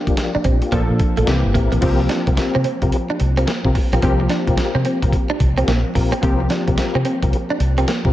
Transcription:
Already playing: synth keys F3 A#3 D4 G4
0.07 tonewheel organ A#3 D4 F4 G4, muted fingered electric bass stroke, kick, closed hi-hat
0.17 tonewheel organ A#3 D4 F4 G4, muted clean electric guitar stroke, snare, closed hi-hat
0.35 clean electric guitar D4, muted fingered electric bass stroke
0.44 fingered electric bass A#1, clean electric guitar C4, kick, closed hi-hat
0.62 tonewheel organ A#3 D4 F4 G4, closed hi-hat
0.72 fingered electric bass A#1, synth keys F3 A#3 D4 A4, clean electric guitar A#3, kick, closed hi-hat
0.90 fingered electric bass A#2
0.99 muted clean electric guitar stroke, kick, closed hi-hat
1.17 fingered electric bass A#1, clean electric guitar A3, tonewheel organ A#3 D4 F4 A4, closed hi-hat
1.27 fingered electric bass C2, synth keys E3 A#3 C4 G4, muted clean electric guitar stroke, snare, closed hi-hat
1.45 fingered electric bass G1
1.54 fingered electric bass A1, clean electric guitar A#3, tonewheel organ C4 E4 G4 A#4, kick, closed hi-hat
1.72 fingered electric bass A#1, clean electric guitar A#3, closed hi-hat
1.81 fingered electric bass C2, synth keys F3 A#3 C4 G4, tonewheel organ C4 F4 G4 A#4, clean electric guitar C4, kick, closed hi-hat, crash
2.00 muted clean electric guitar stroke
2.09 clean electric guitar D4, snare, closed hi-hat
2.27 fingered electric bass C2, tonewheel organ C4 F4 G4 A#4, kick, closed hi-hat
2.37 tonewheel organ C4 F4 G4 A#4, muted clean electric guitar stroke, muted fingered electric bass stroke, snare, closed hi-hat
2.55 fingered electric bass C3, clean electric guitar C4
2.64 clean electric guitar C4, closed hi-hat
2.82 fingered electric bass C2, tonewheel organ C4 F4 G4 A#4, kick, closed hi-hat
2.92 closed hi-hat
3.10 clean electric guitar D4
3.20 fingered electric bass C2, muted clean electric guitar stroke, closed hi-hat
3.37 tonewheel organ C4 F4 G4 A#4, clean electric guitar C4, closed hi-hat
3.47 clean electric guitar A#3, snare, closed hi-hat
3.65 fingered electric bass C3, tonewheel organ C4 F4 G4 A#4, kick
3.75 muted clean electric guitar stroke, kick, open hi-hat
3.92 fingered electric bass A#1, tonewheel organ C4 F4 G4 A#4, clean electric guitar C4, closed hi-hat
4.02 fingered electric bass C2, synth keys F3 A#3 C4 G4, tonewheel organ C4 F4 G4 A#4, clean electric guitar C4, kick, closed hi-hat
4.20 muted clean electric guitar stroke
4.29 clean electric guitar D4, snare, closed hi-hat
4.47 fingered electric bass C2, tonewheel organ C4 F4 G4 A#4, kick, closed hi-hat
4.57 tonewheel organ C4 F4 G4 A#4, muted clean electric guitar stroke, muted fingered electric bass stroke, snare, closed hi-hat
4.75 fingered electric bass C3, clean electric guitar C4
4.85 clean electric guitar C4, closed hi-hat
5.02 fingered electric bass C2, tonewheel organ C4 F4 G4 A#4, kick, closed hi-hat
5.13 kick, closed hi-hat
5.30 clean electric guitar D4
5.40 fingered electric bass C2, muted clean electric guitar stroke, kick, closed hi-hat
5.57 tonewheel organ C4 F4 G4 A#4, clean electric guitar C4, closed hi-hat
5.67 fingered electric bass A#1, clean electric guitar A#3, snare, closed hi-hat
5.95 fingered electric bass A#1, tonewheel organ C4 F4 G4 A#4, muted clean electric guitar stroke, kick, open hi-hat
6.12 clean electric guitar C4, closed hi-hat
6.22 fingered electric bass C2, synth keys F3 A#3 C4 G4, tonewheel organ C4 F4 G4 A#4, clean electric guitar C4, kick, closed hi-hat
6.40 muted clean electric guitar stroke
6.50 clean electric guitar D4, snare, closed hi-hat
6.67 fingered electric bass C2, tonewheel organ C4 F4 G4 A#4, kick, closed hi-hat
6.78 tonewheel organ C4 F4 G4 A#4, muted clean electric guitar stroke, muted fingered electric bass stroke, snare, closed hi-hat
6.95 fingered electric bass C3, clean electric guitar C4
7.05 clean electric guitar C4, closed hi-hat
7.22 fingered electric bass C2, tonewheel organ C4 F4 G4 A#4, kick, closed hi-hat
7.33 closed hi-hat
7.50 clean electric guitar D4
7.60 fingered electric bass C2, muted clean electric guitar stroke, closed hi-hat
7.77 tonewheel organ C4 F4 G4 A#4, clean electric guitar C4, closed hi-hat
7.88 clean electric guitar A#3, snare, closed hi-hat
8.05 fingered electric bass C3, tonewheel organ C4 F4 G4 A#4, kick

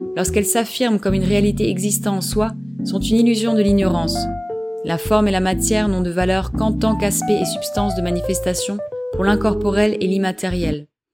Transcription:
Already playing: tine electric piano F#4
0.27 fingered electric bass E2
1.08 fingered electric bass G1, tine electric piano C#3 F#3 A3 B3
2.32 fingered electric bass F#1
2.79 tine electric piano F#3 A3 B3 C#4
3.00 fingered electric bass G1
3.13 tine electric piano A4
3.48 tine electric piano D5
3.68 fingered electric bass F#1
3.81 fingered electric bass G1, tine electric piano F3 A3 B3 E4
4.15 tine electric piano F5
4.50 tine electric piano A4
5.05 fingered electric bass F1
5.51 fingered electric bass A1, tine electric piano F3 A3 B3 E4
5.86 fingered electric bass G1
6.20 fingered electric bass A#1
6.41 fingered electric bass B1
6.53 fingered electric bass C2, tine electric piano E3 A3 B3 D4
6.87 tine electric piano A5
7.22 tine electric piano F#5
7.42 tine electric piano E5
7.56 tine electric piano D5
7.76 fingered electric bass A1, tine electric piano F#5
7.90 tine electric piano E5
8.11 tine electric piano D5
8.24 tine electric piano C5
8.58 tine electric piano B4
8.79 tine electric piano D5
8.92 tine electric piano B4
9.13 fingered electric bass E1, tine electric piano A4
9.26 fingered electric bass F1, tine electric piano G#3 D#4 G4 A#4
9.48 tine electric piano G#4
10.50 fingered electric bass F1
10.62 fingered electric bass A#1, tine electric piano G#3 C4 D4

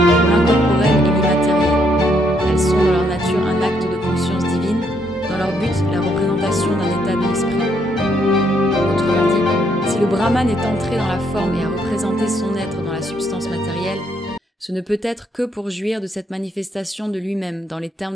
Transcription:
Already playing: grand piano D#2 A#3 F4 A#4, harp D#3 F3 A#4, cello section F3, french horn section A#3, clarinet F4, viola section F4, cor anglais C5
0.08 double bass section D#2, grand piano A3, violin section A#4 D#5 F5, cor anglais A#4
0.29 grand piano A#3
0.45 cello section C3, french horn section D#3, viola section C4, clarinet C4, harp A#4, violin section A#4 D#5 F5, grand piano A#4
0.66 grand piano A#3
0.84 double bass section D2, grand piano D2, harp D3, cello section D3, timpani D3, french horn section F#3, clarinet D4, viola section D4, violin section A4 F#5 A5, cor anglais D5
1.04 grand piano D4
1.22 harp A3, grand piano A4, violin section A4 F#5 A5
1.42 grand piano D4
1.60 double bass section D2, grand piano F#4, harp F#4, violin section A4 F#5 A5
1.80 grand piano D4
1.99 cello section F#3, french horn section A3, viola section F#4, clarinet F#4, violin section A4 F#5 A5, grand piano A4, harp D5
2.20 grand piano D4
2.39 double bass section D2, cello section F#3, french horn section F#3, grand piano C4, viola section F#4, clarinet F#4, violin section A4 F#5 A5, cor anglais A4
2.60 grand piano D4
2.79 grand piano F#4, violin section A4 F#5 A5, cor anglais A#4, harp D5
3.00 grand piano D4
3.20 double bass section F1, cello section F#3, french horn section A3, viola section F#4, clarinet F#4, violin section A4 F5 A5, cor anglais A4
3.40 grand piano C4
3.60 harp C4, grand piano A4, violin section A4 F5 A5
3.81 grand piano C4
4.02 double bass section F1, cello section F3, french horn section C4, grand piano F4, viola section F4, clarinet F4, violin section A4 A5
4.22 grand piano C4
4.42 violin section A#4 A5, grand piano C5, harp C5
4.63 grand piano C4
4.83 double bass section F1, grand piano A#3, harp A4, violin section C5 A5
5.02 grand piano C4
5.23 cello section C3, french horn section D#3, viola section C4, grand piano A4, harp C5, violin section D5 A5
5.27 clarinet C4
5.44 cello section D#3, french horn section G3, grand piano C4, viola section D#4, clarinet D#4
5.62 double bass section G1, grand piano G2, timpani G2, harp G2, cello section D3, french horn section F3, violin section A#4 F5 G5
5.67 viola section D4, clarinet D4
5.84 grand piano A#3
6.02 harp G3, grand piano G4, violin section G5
6.06 violin section A#4 F5
6.24 grand piano A#3
6.40 violin section G5
6.44 double bass section G1, cello section F3, french horn section A3, harp F4, viola section F4, grand piano F4, clarinet F4, violin section A#4 F5, cor anglais C5
6.63 cello section D#3, french horn section G3, grand piano A#3, viola section D#4, clarinet D#4
6.82 cello section F3, french horn section A#3, clarinet F4, viola section F4, grand piano G4, harp D5, violin section F5 G5
6.87 violin section A#4
7.03 grand piano A#3
7.21 double bass section G1, cello section G3, grand piano A3, french horn section A#3, viola section G4, harp G4, clarinet G4, cor anglais A#4, violin section A#4 F5 G5
7.42 grand piano A#3
7.59 cello section A3, french horn section C4, grand piano G4, viola section A4, clarinet A4, violin section A#4 F5 G5
7.80 grand piano A#3
7.97 double bass section G1, timpani G2, harp G2, grand piano G2, cello section G3, french horn section C4, viola section G4, clarinet G4, violin section C5 D#5 G5, cor anglais D#5
8.19 grand piano C4
8.33 grand piano G4, violin section C5 D#5 G5
8.55 grand piano C4
8.71 double bass section G1, cello section F3, french horn section A3, harp D#4, grand piano D#4, viola section F4, clarinet F4, violin section C5 D#5 G5, cor anglais D5
8.92 grand piano C4
9.08 grand piano G4, harp C5, violin section C5 G5
9.12 violin section D#5
9.30 grand piano C4
9.45 double bass section G1, grand piano A#3, harp G4, cor anglais C5, violin section C5 D#5 G5
9.66 grand piano C4
9.83 cello section A#2, french horn section D#3, viola section A#3, clarinet A#3, grand piano G4, cor anglais A#4, harp C5, violin section C5 D#5 G5
10.03 grand piano C4
10.20 double bass section F1, harp F2, grand piano F2, cello section C3, french horn section F3, viola section C4, clarinet C4, cor anglais A4, violin section C5 A5
10.24 violin section F5
10.42 grand piano C4
10.59 harp A3, grand piano A4, violin section C5 F5 A5, cor anglais D5
10.79 grand piano C4
10.98 double bass section F1, grand piano F4, violin section C5 F5 A5, cor anglais C5
11.18 grand piano C4
11.36 cello section F3, french horn section A3, viola section F4, clarinet F4, grand piano A4, violin section C5 F5 A5, harp C5
11.57 cello section G3, french horn section A#3, grand piano C4, clarinet G4, viola section G4
11.76 double bass section F1, cello section A3, grand piano A#3, french horn section C4, viola section A4, harp A4, clarinet A4, violin section C5 F5 A5
12.00 grand piano C4
12.16 grand piano A4, violin section C5 F5 A5
12.41 grand piano C4
12.59 double bass section G1, harp G2, timpani G2, grand piano G2, cello section G3, french horn section A#3, viola section G4, clarinet G4, violin section A#4 D5 G5, cor anglais A#4
12.83 grand piano A#3
13.02 harp G3, grand piano G4, violin section A#4 D5 G5
13.25 grand piano A#3
13.44 double bass section G1, harp D4, grand piano D4, violin section A#4 D5 A#5
13.66 grand piano A#3
13.86 harp A#3, grand piano G4, violin section A#4 D5 C6
14.08 grand piano A#3
14.27 double bass section G1, grand piano A3, harp G4, violin section A#4 D5 A#5

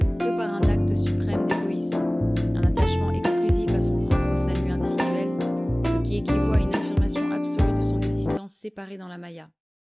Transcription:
Already playing: reed electric piano F3 A3 C4 D4 G4 A4, hollow-body jazz guitar E4
0.01 kick
0.20 hollow-body jazz guitar F4, closed hi-hat
0.60 fingered electric bass G1, reed electric piano F3 A3 C4 D4 F4, kick, closed hi-hat
1.07 closed hi-hat
1.32 reed electric piano F3 A3 C4 D4 F4
1.50 cross-stick, closed hi-hat
1.92 reed electric piano F3 A3 C4 D4 E4, closed hi-hat
2.21 fingered electric bass A1
2.37 closed hi-hat
2.63 kick
2.77 fingered electric bass F1, hollow-body jazz guitar A#4, kick, closed hi-hat
2.82 hollow-body jazz guitar A4
3.24 hollow-body jazz guitar F4, cross-stick, closed hi-hat
3.49 kick
3.66 fingered electric bass A#1, reed electric piano F3 A3 C4 D4 G4, closed hi-hat
4.10 fingered electric bass C2, reed electric piano F3 A#3 C4 D4 G4, hollow-body jazz guitar D4, kick, closed hi-hat
4.55 closed hi-hat
4.80 reed electric piano F3 A#3 C4 D4 G4
4.98 hollow-body jazz guitar C4, cross-stick, closed hi-hat
5.38 reed electric piano F3 A#3 C4 D4 F4, closed hi-hat
5.69 fingered electric bass A#1
5.84 hollow-body jazz guitar E4, closed hi-hat
6.28 fingered electric bass C2, reed electric piano F3 A#3 C4 D4 G4, hollow-body jazz guitar D4, closed hi-hat
6.54 kick
6.73 cross-stick, closed hi-hat
6.97 kick
7.16 hollow-body jazz guitar D4, closed hi-hat
7.58 fingered electric bass A1, reed electric piano E3 A3 B3 D4 G4, kick, closed hi-hat
8.02 closed hi-hat
8.26 reed electric piano E3 A3 B3 D4 G4
8.30 closed hi-hat

